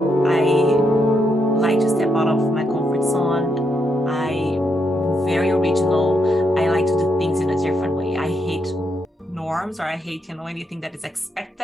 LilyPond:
<<
  \new Staff \with { instrumentName = "French horn" } { \time 3/4 \key fis \minor \tempo 4 = 38 a'4 fis'4 gis'8 r8 | a'2. | }
  \new Staff \with { instrumentName = "French horn" } { \time 3/4 \key fis \minor fis'8 gis'8 a'8 e'8 eis'4 | fis'2. | }
  \new Staff \with { instrumentName = "French horn" } { \time 3/4 \key fis \minor r8 a4 a8 b8 b8 | cis'2. | }
  \new Staff \with { instrumentName = "French horn" } { \clef bass \time 3/4 \key fis \minor cis4 cis4 cis4 | fis,2. | }
>>